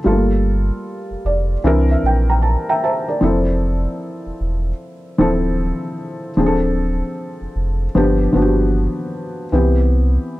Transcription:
0.04 0.71 G1 loud
0.04 1.52 G3 medium
0.04 0.14 A3 medium
0.04 1.53 F4 medium
0.04 1.54 A4 medium
0.12 1.56 A#3 medium
1.11 1.16 F1 soft
1.25 1.57 F1 loud
1.25 1.62 D5 medium
1.64 1.96 C2 loud
1.64 2.01 E3 loud
1.64 2.01 C4 medium
1.64 2.02 D4 medium
1.64 2.02 A#4 loud
1.64 1.88 E5 medium
1.91 2.04 E5 medium
2.03 2.56 A#1 medium
2.03 2.29 G5 medium
2.30 2.43 G5 soft
2.30 2.43 A#5 medium
2.42 2.66 A5 medium
2.69 2.82 E5 medium
2.69 2.83 G5 medium
2.69 2.82 A#5 medium
2.84 3.07 C5 medium
2.84 3.07 E5 medium
2.84 3.20 A5 medium
3.08 3.46 A#4 soft
3.08 3.45 D5 medium
3.21 3.87 F1 loud
3.21 4.69 F3 medium
3.21 4.69 C4 medium
3.21 4.70 E4 medium
3.21 4.70 A4 medium
4.26 4.32 E1 medium
4.41 4.73 E1 medium
5.18 5.72 D1 loud
5.18 6.29 F3 medium
5.18 6.30 C4 medium
5.18 6.30 E4 medium
5.18 6.31 A4 medium
6.37 7.03 D1 loud
6.37 7.85 F3 medium
6.37 7.85 C4 medium
6.37 7.85 D4 medium
6.37 6.47 G#4 medium
6.46 7.89 A4 medium
7.41 7.47 F1 soft
7.56 7.88 F1 medium
7.95 8.28 G1 loud
7.95 8.31 F3 medium
7.95 8.32 B3 medium
7.95 8.33 D4 medium
7.95 8.33 G4 medium
8.33 8.88 G1 medium
8.33 9.44 F3 medium
8.33 9.45 B3 medium
8.33 9.45 D4 medium
8.33 8.44 F#4 medium
8.42 9.49 G4 medium
9.52 10.18 C2 medium
9.52 10.40 E3 medium
9.52 10.40 B3 medium
9.52 10.40 C4 medium
9.52 10.40 G4 medium

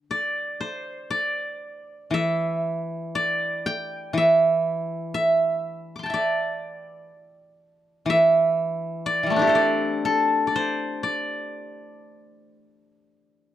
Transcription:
0.11 1.10 D5 medium
0.60 2.59 C5 medium
1.10 2.95 D5 medium
2.11 4.12 E3 medium
2.11 3.86 E5 medium
3.15 5.00 D5 medium
3.66 5.21 G5 medium
4.13 7.09 E3 medium
4.18 5.14 E5 medium
5.14 6.09 E5 medium
5.96 7.30 C6 soft
5.96 7.18 D6 soft
6.03 7.61 G5 soft
6.03 7.48 A5 soft
6.10 7.98 D5 medium
6.10 7.82 E5 soft
8.06 9.22 E3 medium
8.10 9.82 E5 loud
9.06 9.55 D5 medium
9.23 9.42 E3 soft
9.23 9.53 G3 soft
9.30 12.63 A3 soft
9.30 12.32 C4 soft
9.36 12.16 D4 medium
9.36 12.00 E4 medium
9.42 11.77 G4 medium
9.47 10.05 A4 medium
9.47 10.55 C5 medium
9.55 10.47 D5 medium
10.05 12.24 A4 medium
10.47 11.03 D5 medium
10.56 12.54 C5 medium
11.03 12.90 D5 medium
12.90 13.34 C#5 medium
13.34 13.55 C5 medium

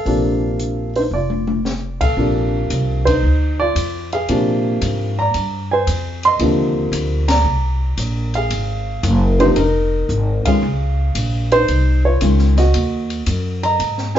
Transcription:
0.00 0.92 A4 medium
0.00 0.99 F5 medium
0.05 1.07 A#1 medium
0.05 0.88 C3 medium
0.05 0.88 F3 medium
0.05 0.89 A#3 medium
0.05 0.89 D4 medium
0.05 open hi-hat soft
0.60 closed hi-hat medium
0.96 1.03 D#4 medium
0.96 1.01 C5 medium
0.96 open hi-hat soft
1.11 1.97 F1 medium
1.11 1.98 D5 medium
1.16 1.99 F4 medium
1.30 high tom soft
1.47 high tom medium
1.65 snare medium
2.01 2.16 B1 medium
2.01 3.04 A4 medium
2.01 3.10 F5 medium
2.01 kick medium
2.01 ride medium
2.17 2.68 A#1 medium
2.17 2.99 C3 medium
2.17 2.99 F3 medium
2.17 3.00 A#3 medium
2.17 3.00 D4 medium
2.70 3.21 C2 medium
2.70 hi-hat pedal medium
2.70 ride medium
3.05 3.56 D#4 medium
3.05 3.55 C5 medium
3.05 kick medium
3.05 ride medium
3.23 3.74 D2 medium
3.60 4.10 F4 medium
3.60 4.09 D5 loud
3.75 4.27 F2 medium
3.75 hi-hat pedal medium
3.75 ride medium
4.12 5.15 G#4 medium
4.12 5.14 F5 medium
4.12 ride soft
4.29 4.80 A#2 medium
4.29 5.11 C3 medium
4.29 5.11 F3 medium
4.29 5.11 A#3 medium
4.29 5.11 D4 medium
4.29 ride medium
4.81 5.33 G#2 medium
4.81 hi-hat pedal medium
4.81 ride medium
5.19 5.69 D5 medium
5.19 5.67 A#5 medium
5.34 5.85 G2 medium
5.34 ride medium
5.71 6.21 C5 medium
5.71 6.20 G#5 medium
5.87 6.38 F2 medium
5.87 hi-hat pedal medium
5.87 ride medium
6.23 7.33 C6 loud
6.23 ride soft
6.27 7.27 D#5 medium
6.39 6.91 D#2 medium
6.39 7.22 C3 medium
6.39 7.23 D3 medium
6.39 7.22 F3 medium
6.39 7.22 A#3 medium
6.39 ride medium
6.92 7.43 D2 medium
6.92 hi-hat pedal medium
6.92 ride medium
7.28 8.31 D5 medium
7.28 8.30 A#5 loud
7.28 snare medium
7.28 ride medium
7.44 7.96 C2 medium
7.98 8.49 A#1 medium
7.98 hi-hat pedal medium
7.98 ride medium
8.34 9.38 G#4 medium
8.34 9.44 F5 medium
8.34 ride soft
8.50 9.02 G#1 medium
8.50 ride medium
9.03 9.55 F#1 medium
9.03 hi-hat pedal medium
9.03 ride medium
9.39 9.54 C3 medium
9.39 9.55 F3 medium
9.39 9.55 A#3 medium
9.39 9.55 D#4 medium
9.39 9.45 C5 medium
9.39 ride soft
9.56 10.08 F1 medium
9.56 10.43 D#4 medium
9.56 10.49 A#4 medium
9.56 ride medium
10.09 10.43 G#1 medium
10.09 hi-hat pedal soft
10.45 10.61 D#3 medium
10.45 10.61 G#3 medium
10.45 10.61 C#4 medium
10.45 10.61 F4 medium
10.45 11.49 G#4 medium
10.45 11.55 F5 medium
10.45 muted upright bass stroke soft
10.45 kick medium
10.45 ride medium
10.63 11.14 C#2 medium
11.15 11.66 A#1 medium
11.15 hi-hat pedal soft
11.15 ride medium
11.52 12.02 D#4 medium
11.52 12.01 C5 loud
11.52 ride soft
11.68 12.20 C2 medium
11.68 ride medium
12.05 12.21 F4 medium
12.05 12.54 C#5 medium
12.21 12.72 C#2 medium
12.21 12.54 D#3 medium
12.21 12.54 G#3 medium
12.21 12.54 C#4 medium
12.21 12.55 F4 medium
12.21 hi-hat pedal medium
12.21 ride medium
12.39 snare soft
12.57 13.60 F#4 medium
12.57 13.59 D#5 medium
12.57 snare soft
12.57 ride soft
12.74 13.26 D#2 medium
12.74 ride medium
13.10 ride soft
13.26 13.78 F#2 medium
13.26 hi-hat pedal medium
13.26 ride medium
13.63 14.13 D#5 medium
13.63 14.12 A#5 loud
13.63 ride soft
13.79 14.18 G#2 medium
13.79 ride medium
13.98 snare soft
14.15 14.18 G#5 medium
14.15 snare soft

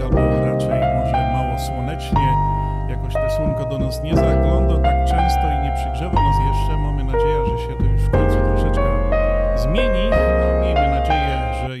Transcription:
0.00 0.11 F3 soft
0.00 0.11 B3 soft
0.00 0.11 D4 soft
0.00 0.11 G4 medium
0.00 0.10 D5 medium
0.10 2.08 C2 medium
0.10 4.12 D#3 soft
0.10 4.10 A#3 soft
0.10 4.12 C4 soft
0.15 4.14 G4 soft
0.15 0.67 D#5 medium
0.71 0.79 E5 medium
0.82 1.11 F5 medium
1.14 2.16 G5 medium
2.12 3.42 G1 medium
2.12 2.76 A#5 medium
3.15 4.17 D#5 medium
3.46 3.77 A#1 medium
3.80 4.10 B1 medium
4.10 6.09 C2 medium
4.10 8.12 E3 soft
4.10 8.12 A#3 soft
4.10 8.14 C4 soft
4.16 8.13 G4 soft
4.16 4.83 E5 medium
4.84 5.09 F5 medium
5.10 5.14 F#5 medium
5.18 6.12 G5 medium
6.13 7.42 G1 medium
6.13 6.77 A#5 medium
7.14 8.10 A#4 medium
7.47 7.78 A#1 soft
7.80 8.11 G1 medium
8.13 10.10 F1 medium
8.13 11.68 D#3 soft
8.13 11.68 G#3 soft
8.13 10.13 A#3 soft
8.13 11.68 G4 medium
8.13 8.82 C5 medium
8.77 9.10 C#5 medium
9.12 9.81 D#5 medium
9.78 10.14 C5 medium
10.12 11.68 C2 medium
10.12 11.68 A#3 soft
10.12 11.68 C4 soft
10.12 10.75 D#5 medium
10.18 11.68 G#4 soft
10.76 11.13 F5 medium
11.10 11.68 G5 medium

